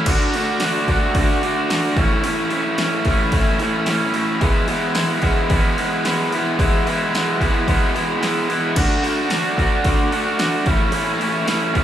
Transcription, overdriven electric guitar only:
0.07 D3 A3 D4 F#4
0.35 D3 A3 D4 F#4
0.62 D3 A3 D4 F#4
0.90 D3 A3 D4 F#4
1.17 D3 A3 D4 F#4
1.42 D3 A3 D4 F#4
1.70 D3 A3 D4 F#4
1.97 A2 E3 A3 C#4 E4
2.23 A2 E3 A3 C#4 E4
2.50 A2 E3 A3 C#4 E4
2.79 A2 E3 A3 C#4 E4
3.06 A2 E3 A3 C#4 E4
3.33 A2 E3 A3 C#4 E4
3.60 A2 E3 A3 C#4 E4
3.87 A2 E3 A3 C#4 E4
4.14 A2 E3 A3 C#4 E4
4.41 E3 G#3 B3 E4
4.67 E3 G#3 B3 E4
4.95 E3 G#3 B3 E4
5.21 E3 G#3 B3 E4
5.50 E3 G#3 B3 E4
5.78 E3 G#3 B3 E4
6.04 E3 G#3 B3 E4
6.32 E3 G#3 B3 E4
6.58 E3 G#3 B3 E4
6.86 E3 G#3 B3 E4
7.14 E3 G#3 B3 E4
7.39 E3 G#3 B3 E4
7.68 E3 G#3 B3 E4
7.94 E3 G#3 B3 E4
8.20 E3 G#3 B3 E4
8.49 E3 G#3 B3 E4
8.76 D3 A3 D4 F#4
9.02 D3 A3 D4 F#4
9.29 D3 A3 D4 F#4
9.55 D3 A3 D4 F#4
9.84 D3 A3 D4 F#4
10.11 D3 A3 D4 F#4
10.39 D3 A3 D4 F#4
10.65 A2 E3 A3 C#4 E4
10.92 A2 E3 A3 C#4 E4
11.18 A2 E3 A3 C#4 E4
11.46 A2 E3 A3 C#4 E4
11.74 A2 E3 A3 C#4 E4

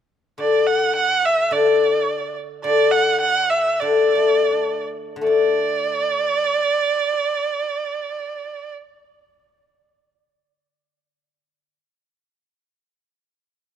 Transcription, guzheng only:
0.38 D3
1.51 D3
2.64 D3
3.81 D3
4.15 A3
4.51 D4
5.16 D3
5.21 A3
5.27 D4

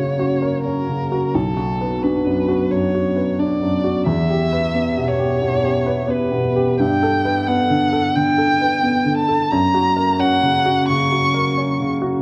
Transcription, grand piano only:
Already playing: F#2 C#3 C#4 F#4 A#4
0.19 F#4
0.42 A#4
0.65 C#4
0.89 C#3
1.12 F#4
1.35 B1
1.57 F#4
1.81 B4
2.04 D4
2.26 F#2
2.48 F#4
2.71 F#2
2.95 F#4
3.17 B4
3.39 D4
3.62 F#2
3.84 F#4
4.06 E2
4.30 G4
4.53 B4
4.75 B3
4.97 B2
5.19 G4
5.42 B2
5.64 G4
5.86 B4
6.08 B3
6.32 B2
6.56 G4
6.80 G2
7.03 A4
7.25 B4
7.48 B3
7.70 D3
7.92 A4
8.16 D3
8.38 A4
8.61 B4
8.83 B3
9.06 D3
9.28 A4
9.52 F#2
9.74 F#4
9.97 A#4
10.19 C#4
10.43 C#3
10.66 F#4
10.90 C#3
11.12 F#4
11.34 A#4
11.57 C#4
11.80 C#3
12.02 F#4

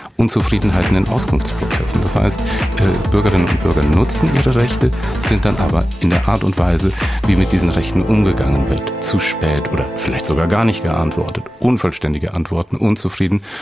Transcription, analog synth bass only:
0.52 A1
0.62 A1
0.74 A1
0.96 A1
1.06 A2
1.18 A1
1.40 A1
1.50 A1
1.62 A1
1.84 E1
1.94 E1
2.06 E1
2.28 A1
2.38 A1
2.50 A1
2.72 A#1
2.83 E1
2.94 E1
3.16 A1
3.27 A1
3.38 A1
3.60 A1
3.71 A1
3.82 A1
4.04 A1
4.15 A1
4.26 A1
4.48 A1
4.59 A2
4.71 A1
4.93 A1
5.03 A1
5.15 A1
5.37 E1
5.47 E1
5.59 E1
7.24 A1

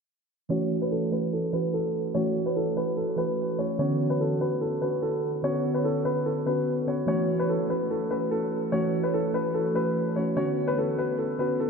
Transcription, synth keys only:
0.49 E3 A3 C#4 F#4
1.11 E3 A3 C#4 F#4
1.53 E3 A3 C#4 F#4
2.15 E3 A3 C#4 F#4
2.75 E3 A3 C#4 F#4
3.16 E3 A3 C#4 F#4
3.59 E3 A3 C#4 F#4
3.79 D3 B3 C#4 F#4
4.39 D3 B3 C#4 F#4
4.81 D3 B3 C#4 F#4
5.43 D3 B3 C#4 F#4
6.05 D3 B3 C#4 F#4
6.46 D3 B3 C#4 F#4
6.87 D3 B3 C#4 F#4
7.06 E3 A3 C#4 F#4
7.69 E3 A3 C#4 F#4
8.10 E3 A3 C#4 F#4
8.72 E3 A3 C#4 F#4
9.33 E3 A3 C#4 F#4
9.74 E3 A3 C#4 F#4
10.16 E3 A3 C#4 F#4
10.36 D3 B3 C#4 F#4
10.97 D3 B3 C#4 F#4
11.38 D3 B3 C#4 F#4

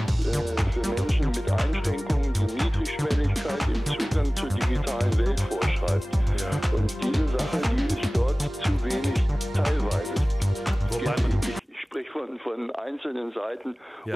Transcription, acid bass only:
0.08 G2
0.33 D3
0.58 G2
0.84 G3
0.97 G2
1.23 D3
1.48 G2
1.73 G3
1.85 G2
2.10 D3
2.35 G2
2.60 G3
2.74 G2
2.99 D3
3.24 G2
3.49 G3
3.61 G2
3.86 D3
4.11 G2
4.37 G3
4.50 G2
4.75 D3
5.01 G2
5.26 G3
5.38 G2
5.63 D3
5.88 G2
6.13 G3
6.27 G2
6.52 D3
6.77 G2
7.02 G3
7.14 G2
7.39 D3
7.53 F3
7.64 A#3
7.90 G2
8.03 G2
8.15 G2
8.40 D3
8.65 G2
8.90 G3
9.04 G2
9.29 D3
9.54 G2
9.80 G3
9.91 G2
10.17 D3
10.42 G2
10.67 G3
10.80 G2
11.06 D3
11.31 G2
11.56 G3

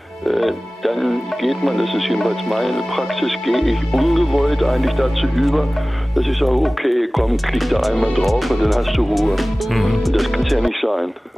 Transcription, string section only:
0.05 F#3 E4 A4
3.61 E3 C#4
7.17 E3 A3 F#4
8.95 E4

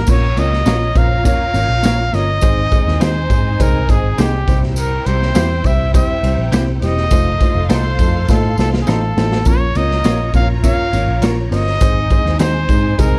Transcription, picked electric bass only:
0.08 A#1
0.37 C#2
0.65 A#1
0.95 A#1
1.54 G#1
1.69 A#1
1.84 A#1
2.13 G1
2.42 G#1
2.87 D#2
3.01 D#2
3.30 G#2
3.60 C2
3.88 G#1
4.18 C2
4.48 C2
5.06 C2
5.36 E2
5.64 C2
6.23 C2
6.38 A#1
6.52 C2
6.82 E1
7.11 F1
7.55 F1
7.70 C2
7.99 F2
8.28 A2
8.58 C2
8.88 A1
9.17 A1
9.46 A#1
9.76 C#2
10.05 A#1
10.34 A#1
10.93 G#1
11.08 A#1
11.22 A#1
11.52 G1
11.81 G#1
12.26 D#2
12.40 D#2
12.69 G#2
12.99 C2

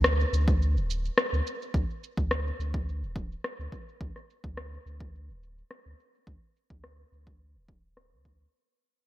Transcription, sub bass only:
Already playing: D2
0.33 D2
0.76 D1
1.33 D2
1.74 D2
2.17 D2
2.59 D2
3.03 D1
3.59 D2
4.01 D2
4.44 D2
4.86 D2
5.29 D1
5.86 D2
6.27 D2
6.70 D2
7.12 D2
7.55 D1
8.12 D2

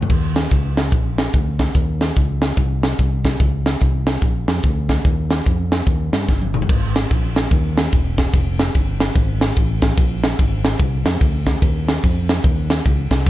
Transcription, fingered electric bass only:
0.10 D#2
0.51 C#2
0.92 A#1
1.34 D2
1.75 D#2
2.17 C#2
2.57 C2
2.99 C2
3.40 C#2
3.81 C2
4.22 A#1
4.48 F2
4.64 D2
5.05 D#2
5.46 F2
5.87 D#2
6.13 G2
6.29 G1
6.69 G#1
7.11 A#1
7.51 D#2
7.93 E1
8.33 F1
8.75 G1
9.16 G#1
9.57 A1
9.98 A#1
10.39 G#1
10.80 C2
11.05 F2
11.21 D2
11.62 D#2
12.04 F2
12.44 D#2
12.86 C#2
13.11 C2

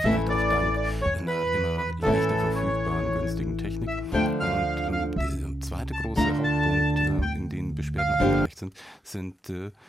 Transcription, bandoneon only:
0.04 E5
0.29 D5
0.77 D5
1.02 C#5
1.27 B4
1.78 B4
2.03 A4
2.56 C#5
3.87 E5
4.14 G5
4.40 F5
4.92 F5
5.18 E5
5.93 A5
6.17 A#5
6.44 A5
6.96 A5
7.22 G5
7.98 F5

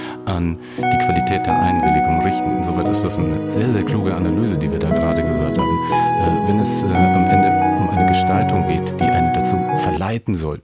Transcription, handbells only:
0.83 F#5
1.50 G#5
1.83 F#5
2.85 D#5
4.91 E5
5.59 B5
5.92 G#5
6.95 F#5
7.29 F#5
7.62 G#5
7.97 F#5
9.01 F#5
9.69 G#5

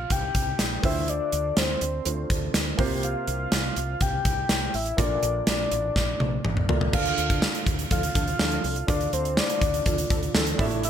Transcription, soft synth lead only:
Already playing: F5
0.12 G5
0.85 E5
1.09 D5
1.58 C5
3.04 F5
4.02 G5
4.75 E5
4.99 D5
5.48 D5
6.94 F5
7.92 F5
8.89 D5
9.13 C5
9.38 D5
10.84 E5

